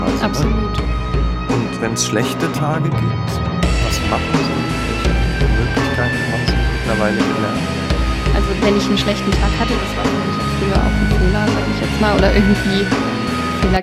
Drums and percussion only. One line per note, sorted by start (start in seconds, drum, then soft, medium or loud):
0.07 snare medium
0.07 open hi-hat soft
0.43 kick medium
0.78 kick loud
0.78 open hi-hat soft
1.14 kick medium
1.49 snare loud
1.49 open hi-hat soft
2.21 snare medium
2.39 snare medium
2.56 high tom medium
2.74 high tom medium
2.92 mid tom medium
3.10 mid tom medium
3.27 floor tom medium
3.45 floor tom medium
3.62 kick loud
3.62 crash loud
3.98 open hi-hat medium
4.33 snare loud
4.33 open hi-hat medium
4.69 open hi-hat medium
5.04 kick loud
5.04 open hi-hat medium
5.40 kick medium
5.40 open hi-hat medium
5.76 snare loud
5.76 open hi-hat medium
6.12 open hi-hat medium
6.48 kick loud
6.48 open hi-hat medium
6.84 open hi-hat medium
7.19 snare loud
7.19 open hi-hat medium
7.55 open hi-hat medium
7.90 kick loud
7.90 open hi-hat medium
8.26 kick medium
8.26 open hi-hat medium
8.62 snare loud
8.62 open hi-hat medium
8.80 snare soft
8.97 open hi-hat medium
9.32 kick loud
9.32 crash loud
9.68 snare soft
9.68 open hi-hat medium
10.04 snare loud
10.04 open hi-hat medium
10.40 open hi-hat medium
10.75 kick loud
10.75 open hi-hat medium
11.11 kick medium
11.11 open hi-hat medium
11.47 snare loud
11.47 open hi-hat medium
11.82 open hi-hat medium
12.19 kick loud
12.19 open hi-hat medium
12.55 open hi-hat medium
12.91 snare loud
12.91 open hi-hat medium
13.27 open hi-hat medium
13.62 kick loud
13.62 open hi-hat medium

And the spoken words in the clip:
Weise. Ne? Absolut. Ne? Und wenn es schlechte Tage gibt, Was machen Sie? Welche Möglichkeiten haben Sie mittlerweile gelernt? Also wenn ich einen schlechten Tag hatte, das war für mich ja früher auch ein Fehler, sage ich jetzt mal, oder irgendwie mhm. Fehler